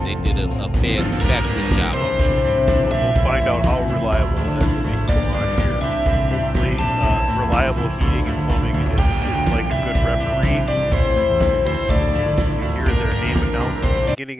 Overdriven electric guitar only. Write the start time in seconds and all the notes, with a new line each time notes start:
Already playing: A4
1.21 A#4
1.45 A#4
1.94 C5
2.91 E5
5.09 D5
5.33 D5
5.82 E5
6.79 A5
8.99 G5
9.22 G5
9.72 E5
10.68 D5
10.93 C5
11.67 C5
11.91 D5
12.90 A#4
13.12 A#4
13.84 C5
14.08 D5